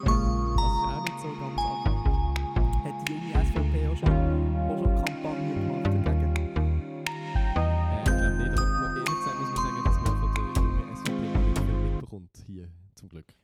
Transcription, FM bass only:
X:1
M:4/4
L:1/16
Q:"Swing 16ths" 1/4=60
K:Bbdor
V:1 name="FM bass" clef=bass
B,,,3 A,,, z2 A,,, A,,, D,,2 B,,, z2 D,, =D,,2 | E,,3 G,, z2 G,, G,, E,,2 E,, z3 =E,,2 | F,,,3 F,,, z2 F,,, F,,, A,,,2 F,,, z2 G,,, G,,,2 |]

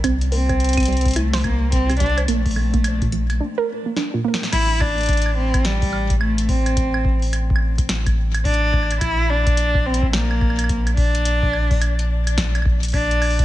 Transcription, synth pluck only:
X:1
M:4/4
L:1/16
Q:"Swing 16ths" 1/4=107
K:Aphr
V:1 name="Synth pluck"
C z B, C z C, G, z E c z3 C, G, c | B, z A, B, z B,, F, z D B z B, D B,, B, B,, | z16 | z16 |
z16 | z16 |]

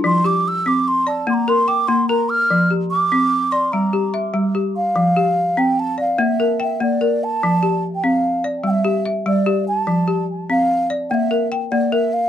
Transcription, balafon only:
X:1
M:12/8
L:1/16
Q:3/8=98
K:F
V:1 name="Balafon"
D z G6 z2 d4 B2 g4 B4- | B2 G6 z2 d4 G2 e4 G4- | G2 G6 z2 d4 B2 g4 B4- | B2 G6 z2 d4 G2 e4 G4- |
G2 G6 z2 d4 B2 g4 B4 |]
V:2 name="Balafon"
F,4 z2 C4 z2 B,4 z2 B,4 z2 | F,4 z2 C4 z2 G,4 z2 G,4 z2 | F,4 z2 C4 z2 B,4 z2 B,4 z2 | F,4 z2 C4 z2 G,4 z2 G,4 z2 |
F,4 z2 C4 z2 B,4 z2 B,4 z2 |]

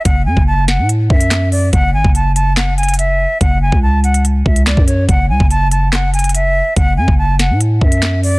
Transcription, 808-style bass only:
X:1
M:4/4
L:1/16
Q:1/4=143
K:F#m
V:1 name="808-style bass" clef=bass
F,,,2 F,, F,,,4 A,,3 F,,6 | F,,,2 G,,, F,,,12 z | F,,,3 C,,6- C,, C,,3 F,,3 | F,,,2 C,, F,,,12 z |
F,,,2 F,, F,,,4 A,,3 F,,6 |]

